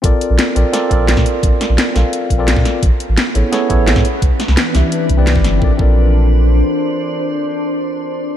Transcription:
<<
  \new Staff \with { instrumentName = "Tine electric piano" } { \time 4/4 \key bes \major \tempo 4 = 172 <c' f' a' bes' d''>4. <c' f' a' bes' d''>8 <c' f' a' bes' d''>8 <c' f' a' bes' d''>4.~ | <c' f' a' bes' d''>4. <c' f' a' bes' f''>4~ <c' f' a' bes' f''>16 <c' f' a' bes' d''>16 r4 | r4. <b e' gis' a' cis''>8 <b e' gis' a' cis''>8 <b e' gis' a' cis''>4 r8 | r4. <c' e' g' b' e''>4~ <c' e' g' b' e''>16 <c' e' g' b' d''>16 r4 |
<c' f' a' bes' d''>16 r16 <c' f' a' bes' d''>2.~ <c' f' a' bes' d''>8~ | <c' f' a' bes' d''>1 | }
  \new Staff \with { instrumentName = "Ambient pad" } { \time 4/4 \key bes \major << { r1 | r1 | b'1~ | b'1 |
<d' c''>1~ | <d' c''>1 | } \\ { r1 | r1 | r2. r8 <e d'>8~ | <e d'>1 |
r1 | r1 | } >> }
  \new Staff \with { instrumentName = "Sub bass" } { \clef bass \time 4/4 \key bes \major bes,,16 r8 bes,,16 r8 bes,,16 r8. bes,,8. bes,16 r8 | bes,,16 r8 bes,,16 r8 bes,,16 r8. bes,,8. bes,16 r8 | a,,16 r8 a,,16 r8 a,,16 r8. a,,8. a,16 r8 | c,16 r8 c,16 r8 c,16 r8. c,8. g,,8. |
bes,,16 r16 bes,,2~ bes,,8 r4 | r1 | }
  \new DrumStaff \with { instrumentName = "Drums" } \drummode { \time 4/4 <hh bd>8 hh8 <hh sn>8 hh8 <hh sn>8 <hh bd>8 <hh sn>16 <bd sn>16 hh8 | <hh bd>8 <hh sn>8 <hh sn>8 <hho sn>8 hh8 <hh bd>8 <hh sn>16 <bd sn>16 <hh sn>8 | <hh bd>8 hh8 <hh sn>8 hh8 <hh sn>8 <hh bd>8 <hh sn>16 <bd sn>16 hh8 | <hh bd>8 <hh sn>16 sn16 <hh sn>8 <hho sn>8 hh8 <hh bd>8 <hh sn>16 <bd sn>16 <hh sn>8 |
bd8 bd8 r4 r4 r4 | r4 r4 r4 r4 | }
>>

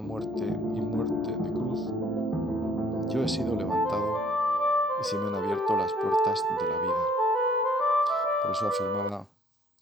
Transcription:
<<
  \new Staff \with { instrumentName = "Accordion" } { \time 12/8 \key d \dorian \tempo 4. = 132 r1. | r1. | a'8 c''4 d''4. d''4 c''8 b'4 a'8 | g'8 a'4 g'8 a'4 a'8 b'4 c''4 a'8 |
b'4 c''8 d''4 e''8 d''4 d''8 b'4. | }
  \new Staff \with { instrumentName = "Upright piano" } { \time 12/8 \key d \dorian d,8 <a d' f'>8 <a d' f'>8 a,,8 <a d' f'>8 <a d' f'>8 d,8 <a d' f'>8 <a d' f'>8 a,,8 <a d' f'>8 <a d' f'>8 | a,8 <a c' e'>8 <a c' e'>8 e,8 <a c' e'>8 <a c' e'>8 a,8 <a c' e'>8 <a c' e'>8 e,8 <a c' e'>8 <a c' e'>8 | r1. | r1. |
r1. | }
>>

